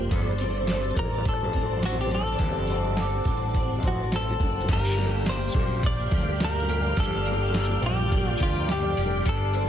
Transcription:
Already playing: twelve-string acoustic guitar A#3 D4 G4, string machine C5
0.11 analog synth bass G1, twelve-string acoustic guitar G2 A4, string machine F#4 D5 A5, kick, closed hi-hat
0.38 twelve-string acoustic guitar C4, closed hi-hat
0.67 twelve-string acoustic guitar A4, snare, closed hi-hat
0.97 analog synth bass A1, twelve-string acoustic guitar C4, clean electric guitar A#4, kick, closed hi-hat
1.25 twelve-string acoustic guitar D4, clean electric guitar A4, kick, closed hi-hat
1.53 analog synth bass A1, twelve-string acoustic guitar C4, kick, closed hi-hat
1.83 clean electric guitar F#4, twelve-string acoustic guitar A4, snare, closed hi-hat
2.01 clean electric guitar G4
2.11 twelve-string acoustic guitar D4, clean electric guitar A4, closed hi-hat
2.39 analog synth bass G1, twelve-string acoustic guitar G2 A4, kick, closed hi-hat
2.67 twelve-string acoustic guitar C4, vibraphone F#5, closed hi-hat
2.97 twelve-string acoustic guitar A4, vibraphone D6, snare, closed hi-hat
3.25 analog synth bass A1, twelve-string acoustic guitar C4, kick, closed hi-hat
3.54 twelve-string acoustic guitar D4, kick, closed hi-hat
3.83 analog synth bass A1, twelve-string acoustic guitar C4, vibraphone C6, kick, closed hi-hat
3.88 clean electric guitar F#4
4.12 twelve-string acoustic guitar A4, clean electric guitar A4, snare, closed hi-hat
4.40 analog synth bass F#1, twelve-string acoustic guitar D4, kick, closed hi-hat
4.68 analog synth bass G1, twelve-string acoustic guitar G2 G4, string machine G4 D5 F5 G5, kick, crash, ride
4.73 clean electric guitar A#4
4.97 twelve-string acoustic guitar A#3, ride
5.14 clean electric guitar A4
5.26 twelve-string acoustic guitar D4, clean electric guitar C5, vibraphone C6, snare, ride, tambourine
5.54 analog synth bass A#1, twelve-string acoustic guitar A#3, kick, ride
5.83 twelve-string acoustic guitar D4, clean electric guitar D5, kick, ride
6.11 analog synth bass D2, twelve-string acoustic guitar G4, kick, ride
6.40 twelve-string acoustic guitar D4, snare, ride, tambourine
6.44 clean electric guitar A#4
6.69 twelve-string acoustic guitar G4, vibraphone F6, ride
6.97 analog synth bass G1, twelve-string acoustic guitar G2 G4, clean electric guitar A4, kick, ride
7.25 twelve-string acoustic guitar A#3, ride
7.54 twelve-string acoustic guitar D4, snare, ride, tambourine
7.82 analog synth bass A#1, twelve-string acoustic guitar A#3, ride
7.86 clean electric guitar G4
8.12 twelve-string acoustic guitar D4, kick, ride
8.31 clean electric guitar F4
8.40 analog synth bass D2, clean electric guitar F4, twelve-string acoustic guitar G4, kick, ride
8.67 twelve-string acoustic guitar D4, vibraphone D6, snare, ride, tambourine
8.72 clean electric guitar G4
8.86 vibraphone F6
8.97 analog synth bass F1, twelve-string acoustic guitar G4, ride
9.25 analog synth bass G1, twelve-string acoustic guitar G2 A4, string machine A4 F#5 C6, clean electric guitar A4, kick, ride
9.53 twelve-string acoustic guitar C4, ride

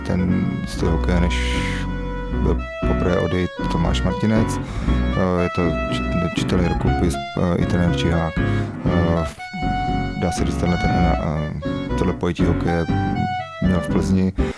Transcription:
Already playing: upright piano C#2 C#3 F#3 A#3 E4, upright bass C#2, bandoneon A#4
0.19 bandoneon B4
0.28 upright bass F#1, upright piano F#2 C#3 F#3 A#3 E4, bandoneon C#5
0.60 upright bass G#1, upright piano G#1
0.66 upright bass A1, upright piano A1
0.72 upright bass A#1, upright piano A#1 D3
0.78 upright bass B1, upright piano B1 B2 F#3 B3 F#4, bandoneon B4
1.53 upright bass F#1, upright piano F#1 F#2 D3 F#3 B3
1.57 upright piano F#4
2.31 upright bass B1, upright piano B1 B2 D3 F#3 B3 F#4
2.58 bandoneon E5
2.82 upright piano B1 B2 D3 F#3 B3 F#4, upright bass B1
3.08 bandoneon D5
3.31 bandoneon C#5
3.57 upright piano F#1 F#2 D3 F#3 B3 F#4, upright bass F#1, bandoneon B4
3.83 upright piano B1 B2 D3 F#3 B3 F#4, upright bass B1, bandoneon A#4
4.09 bandoneon B4
4.35 upright piano F#1 F#2 D3 F#3 B3 F#4, upright bass F#1
4.67 upright piano G#1, upright bass G#1
4.74 upright piano A1, upright bass A1
4.81 upright bass A#1, upright piano A#1
4.87 upright bass B1, upright piano B1 B2 D3 G3 B3 E4, bandoneon C#5
5.12 bandoneon D5
5.37 bandoneon E5
5.62 upright piano B1 B2 D3 G3 B3 E4, upright bass B1
5.87 upright bass B1, upright piano B1 B2 D3 G3 B3 E4
6.37 upright piano B1 B2 D3 G3 B3 E4, upright bass B1
6.63 bandoneon G#5
6.68 upright piano A#1, upright bass A#1
6.73 upright piano B1, upright bass B1
6.80 upright piano C2, upright bass C2
6.85 upright piano C#2 C#3 G#3 B3 F4, upright bass C#2, bandoneon F#5
7.14 bandoneon F5
7.38 bandoneon D#5
7.59 upright piano G#1 G#2 C#3 G#3 B3 F4, upright bass G#1, bandoneon C#5
7.87 upright bass C#2, upright piano C#2 C#3 G#3 B3 F4, bandoneon B4
8.13 bandoneon C#5
8.37 upright bass G#1, upright piano G#1 G#2 C#3 G#3 B3 F4
8.68 upright piano D#2
8.74 upright piano E2
8.79 upright piano F2
8.86 upright bass F#1, upright piano F#2 D3 F#3 B3 F#4, bandoneon D5
9.16 bandoneon E5
9.39 bandoneon F#5
9.62 upright bass F#1, upright piano F#2 D3 F#3 B3 F#4
9.87 upright bass F#1, upright piano F#2 C#3 F#3 A#3 F#4
10.37 upright piano C#2 C#3 F#3 A#3 F#4, upright bass C#2
10.66 bandoneon F#5
10.70 upright bass G#1, upright piano G#1
10.76 upright piano A1, upright bass A1
10.80 upright piano A#1, upright bass A#1
10.88 upright piano B1 B2 D3 B3 C#4 F#4, upright bass B1
11.13 bandoneon E5
11.36 bandoneon D5
11.62 upright piano F#1 F#2 D3 B3 C#4 F#4, upright bass F#1, bandoneon C#5
11.89 upright bass B1, upright piano B1 B2 D3 B3 C#4 F#4, bandoneon B4
12.38 upright piano F#1 F#2 D3 B3 C#4 F#4, upright bass F#1
12.68 bandoneon G5
12.88 upright piano G1 G2 D3 G3 B3 G4, upright bass G1
13.15 bandoneon F#5
13.40 bandoneon E5
13.62 upright piano D2 D3 G3 B3 G4, upright bass D2, bandoneon D5
13.88 upright bass G1, upright piano G1 G2 D3 G3 B3 G4, bandoneon B4
14.38 upright bass D2, upright piano D2 D3 G3 B3 G4

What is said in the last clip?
ten styl hokeje, než byl poprvé odejít Tomáš Martinec. Eh, je to čitelný rukopis, eh, i trenér Čihák. Eh, dá se říct, tenhle, ten, tohle pojetí hokeje měl v Plzni,